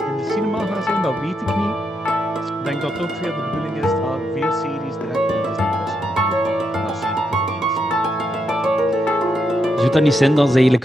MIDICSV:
0, 0, Header, 1, 4, 480
1, 0, Start_track
1, 0, Tempo, 589971
1, 1195, Time_signature, 4, 2, 24, 8
1, 4069, Tempo, 579151
1, 8856, End_track
2, 0, Start_track
2, 0, Title_t, "Santur"
2, 0, Program_c, 0, 15
2, 0, Note_on_c, 0, 68, 64
2, 0, Note_on_c, 0, 74, 85
2, 240, Note_on_c, 0, 69, 75
2, 289, Note_off_c, 0, 68, 0
2, 303, Note_off_c, 0, 74, 0
2, 486, Note_on_c, 0, 74, 68
2, 544, Note_off_c, 0, 74, 0
2, 547, Note_on_c, 0, 74, 50
2, 608, Note_off_c, 0, 74, 0
2, 611, Note_on_c, 0, 74, 57
2, 659, Note_off_c, 0, 74, 0
2, 662, Note_on_c, 0, 74, 51
2, 724, Note_off_c, 0, 74, 0
2, 728, Note_on_c, 0, 74, 56
2, 779, Note_off_c, 0, 74, 0
2, 782, Note_on_c, 0, 74, 50
2, 840, Note_off_c, 0, 74, 0
2, 843, Note_on_c, 0, 74, 61
2, 1201, Note_off_c, 0, 74, 0
2, 1205, Note_on_c, 0, 74, 87
2, 1691, Note_on_c, 0, 76, 81
2, 1914, Note_off_c, 0, 76, 0
2, 1917, Note_on_c, 0, 76, 76
2, 2164, Note_on_c, 0, 77, 84
2, 2213, Note_off_c, 0, 76, 0
2, 2217, Note_off_c, 0, 77, 0
2, 2220, Note_on_c, 0, 77, 64
2, 2283, Note_off_c, 0, 77, 0
2, 2286, Note_on_c, 0, 77, 70
2, 2345, Note_off_c, 0, 77, 0
2, 2348, Note_on_c, 0, 77, 60
2, 2402, Note_off_c, 0, 77, 0
2, 2405, Note_on_c, 0, 77, 69
2, 2459, Note_off_c, 0, 77, 0
2, 2462, Note_on_c, 0, 77, 65
2, 2514, Note_off_c, 0, 77, 0
2, 2517, Note_on_c, 0, 77, 69
2, 2623, Note_off_c, 0, 69, 0
2, 2629, Note_off_c, 0, 74, 0
2, 2632, Note_on_c, 0, 74, 72
2, 3117, Note_on_c, 0, 70, 69
2, 4188, Note_on_c, 0, 73, 71
2, 4238, Note_off_c, 0, 74, 0
2, 4308, Note_on_c, 0, 74, 71
2, 4319, Note_off_c, 0, 77, 0
2, 4358, Note_off_c, 0, 73, 0
2, 4436, Note_on_c, 0, 76, 70
2, 4552, Note_on_c, 0, 77, 70
2, 4602, Note_off_c, 0, 76, 0
2, 4671, Note_on_c, 0, 80, 72
2, 4788, Note_on_c, 0, 81, 73
2, 4838, Note_off_c, 0, 70, 0
2, 4838, Note_off_c, 0, 80, 0
2, 4914, Note_on_c, 0, 82, 74
2, 4963, Note_off_c, 0, 81, 0
2, 5031, Note_on_c, 0, 85, 89
2, 5081, Note_off_c, 0, 74, 0
2, 5156, Note_on_c, 0, 73, 72
2, 5270, Note_on_c, 0, 74, 69
2, 5320, Note_off_c, 0, 73, 0
2, 5320, Note_off_c, 0, 85, 0
2, 5394, Note_on_c, 0, 76, 70
2, 5444, Note_off_c, 0, 77, 0
2, 5510, Note_on_c, 0, 77, 80
2, 5560, Note_off_c, 0, 76, 0
2, 5631, Note_on_c, 0, 80, 80
2, 5744, Note_on_c, 0, 81, 82
2, 5794, Note_off_c, 0, 80, 0
2, 5794, Note_off_c, 0, 82, 0
2, 5864, Note_on_c, 0, 82, 79
2, 5914, Note_off_c, 0, 81, 0
2, 5996, Note_on_c, 0, 85, 85
2, 6046, Note_off_c, 0, 74, 0
2, 6120, Note_on_c, 0, 86, 82
2, 6170, Note_off_c, 0, 85, 0
2, 6238, Note_on_c, 0, 85, 84
2, 6288, Note_off_c, 0, 86, 0
2, 6355, Note_off_c, 0, 82, 0
2, 6358, Note_on_c, 0, 82, 77
2, 6478, Note_on_c, 0, 81, 81
2, 6528, Note_off_c, 0, 82, 0
2, 6590, Note_on_c, 0, 80, 85
2, 6640, Note_off_c, 0, 81, 0
2, 6715, Note_off_c, 0, 77, 0
2, 6718, Note_on_c, 0, 77, 78
2, 6833, Note_on_c, 0, 76, 74
2, 6883, Note_off_c, 0, 77, 0
2, 6959, Note_on_c, 0, 74, 86
2, 7008, Note_off_c, 0, 85, 0
2, 7082, Note_on_c, 0, 73, 76
2, 7132, Note_off_c, 0, 74, 0
2, 7202, Note_on_c, 0, 70, 71
2, 7321, Note_on_c, 0, 69, 67
2, 7371, Note_off_c, 0, 70, 0
2, 7371, Note_off_c, 0, 80, 0
2, 7443, Note_on_c, 0, 68, 74
2, 7493, Note_off_c, 0, 69, 0
2, 7558, Note_on_c, 0, 65, 66
2, 7607, Note_off_c, 0, 76, 0
2, 7675, Note_on_c, 0, 77, 68
2, 7795, Note_on_c, 0, 76, 67
2, 7845, Note_off_c, 0, 65, 0
2, 7845, Note_off_c, 0, 77, 0
2, 7912, Note_on_c, 0, 74, 79
2, 7961, Note_off_c, 0, 73, 0
2, 8028, Note_on_c, 0, 73, 71
2, 8078, Note_off_c, 0, 74, 0
2, 8152, Note_on_c, 0, 70, 69
2, 8268, Note_on_c, 0, 69, 67
2, 8318, Note_off_c, 0, 68, 0
2, 8318, Note_off_c, 0, 70, 0
2, 8388, Note_on_c, 0, 68, 65
2, 8438, Note_off_c, 0, 69, 0
2, 8512, Note_on_c, 0, 77, 68
2, 8562, Note_off_c, 0, 76, 0
2, 8856, Note_off_c, 0, 68, 0
2, 8856, Note_off_c, 0, 73, 0
2, 8856, Note_off_c, 0, 77, 0
2, 8856, End_track
3, 0, Start_track
3, 0, Title_t, "Harmonium"
3, 0, Program_c, 1, 20
3, 0, Note_on_c, 1, 45, 59
3, 0, Note_on_c, 1, 52, 57
3, 3112, Note_off_c, 1, 45, 0
3, 3114, Note_off_c, 1, 52, 0
3, 3124, Note_on_c, 1, 45, 62
3, 3126, Note_on_c, 1, 52, 59
3, 8856, Note_off_c, 1, 45, 0
3, 8856, Note_off_c, 1, 52, 0
3, 8856, End_track
4, 0, Start_track
4, 0, Title_t, "Tabla"
4, 221, Note_on_c, 9, 62, 67
4, 303, Note_off_c, 9, 62, 0
4, 342, Note_on_c, 9, 62, 53
4, 423, Note_off_c, 9, 62, 0
4, 465, Note_on_c, 9, 37, 50
4, 547, Note_off_c, 9, 37, 0
4, 582, Note_on_c, 9, 62, 51
4, 664, Note_off_c, 9, 62, 0
4, 707, Note_on_c, 9, 60, 68
4, 788, Note_off_c, 9, 60, 0
4, 952, Note_on_c, 9, 37, 53
4, 1033, Note_off_c, 9, 37, 0
4, 1188, Note_on_c, 9, 63, 68
4, 1188, Note_on_c, 9, 64, 60
4, 1270, Note_off_c, 9, 63, 0
4, 1270, Note_off_c, 9, 64, 0
4, 1672, Note_on_c, 9, 60, 65
4, 1753, Note_off_c, 9, 60, 0
4, 2155, Note_on_c, 9, 62, 65
4, 2236, Note_off_c, 9, 62, 0
4, 2274, Note_on_c, 9, 62, 48
4, 2355, Note_off_c, 9, 62, 0
4, 2400, Note_on_c, 9, 37, 48
4, 2482, Note_off_c, 9, 37, 0
4, 2519, Note_on_c, 9, 62, 53
4, 2601, Note_off_c, 9, 62, 0
4, 2638, Note_on_c, 9, 62, 65
4, 2719, Note_off_c, 9, 62, 0
4, 2761, Note_on_c, 9, 62, 54
4, 2842, Note_off_c, 9, 62, 0
4, 2875, Note_on_c, 9, 37, 50
4, 2956, Note_off_c, 9, 37, 0
4, 3000, Note_on_c, 9, 62, 50
4, 3081, Note_off_c, 9, 62, 0
4, 3118, Note_on_c, 9, 63, 92
4, 3118, Note_on_c, 9, 64, 81
4, 3199, Note_off_c, 9, 63, 0
4, 3199, Note_off_c, 9, 64, 0
4, 3599, Note_on_c, 9, 60, 65
4, 3681, Note_off_c, 9, 60, 0
4, 4076, Note_on_c, 9, 62, 65
4, 4159, Note_off_c, 9, 62, 0
4, 4195, Note_on_c, 9, 62, 52
4, 4278, Note_off_c, 9, 62, 0
4, 4313, Note_on_c, 9, 37, 48
4, 4396, Note_off_c, 9, 37, 0
4, 4433, Note_on_c, 9, 62, 49
4, 4516, Note_off_c, 9, 62, 0
4, 4556, Note_on_c, 9, 60, 64
4, 4556, Note_on_c, 9, 64, 65
4, 4639, Note_off_c, 9, 60, 0
4, 4639, Note_off_c, 9, 64, 0
4, 4803, Note_on_c, 9, 62, 53
4, 4886, Note_off_c, 9, 62, 0
4, 4917, Note_on_c, 9, 64, 46
4, 5000, Note_off_c, 9, 64, 0
4, 5039, Note_on_c, 9, 60, 71
4, 5039, Note_on_c, 9, 64, 66
4, 5121, Note_off_c, 9, 60, 0
4, 5121, Note_off_c, 9, 64, 0
4, 5279, Note_on_c, 9, 62, 51
4, 5362, Note_off_c, 9, 62, 0
4, 5517, Note_on_c, 9, 63, 62
4, 5517, Note_on_c, 9, 64, 58
4, 5600, Note_off_c, 9, 63, 0
4, 5600, Note_off_c, 9, 64, 0
4, 5752, Note_on_c, 9, 60, 52
4, 5835, Note_off_c, 9, 60, 0
4, 5994, Note_on_c, 9, 63, 67
4, 5994, Note_on_c, 9, 64, 60
4, 6077, Note_off_c, 9, 63, 0
4, 6077, Note_off_c, 9, 64, 0
4, 6477, Note_on_c, 9, 60, 67
4, 6560, Note_off_c, 9, 60, 0
4, 6955, Note_on_c, 9, 63, 71
4, 7038, Note_off_c, 9, 63, 0
4, 7440, Note_on_c, 9, 60, 66
4, 7523, Note_off_c, 9, 60, 0
4, 7912, Note_on_c, 9, 62, 69
4, 7995, Note_off_c, 9, 62, 0
4, 8034, Note_on_c, 9, 62, 53
4, 8117, Note_off_c, 9, 62, 0
4, 8158, Note_on_c, 9, 37, 46
4, 8241, Note_off_c, 9, 37, 0
4, 8275, Note_on_c, 9, 62, 51
4, 8358, Note_off_c, 9, 62, 0
4, 8388, Note_on_c, 9, 62, 66
4, 8471, Note_off_c, 9, 62, 0
4, 8513, Note_on_c, 9, 62, 53
4, 8596, Note_off_c, 9, 62, 0
4, 8628, Note_on_c, 9, 37, 55
4, 8711, Note_off_c, 9, 37, 0
4, 8743, Note_on_c, 9, 62, 53
4, 8826, Note_off_c, 9, 62, 0
4, 8856, End_track
0, 0, End_of_file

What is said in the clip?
in de cinema gaan zijn, dat weet ik niet. Ik denk dat ook veel de bedoeling is dat veel series direct naar Disney Plus gaan, natuurlijk. hè. Ja, serie kun je niet in de cinema tonen, natuurlijk. Zou het dat niet zijn dat ze eigenlijk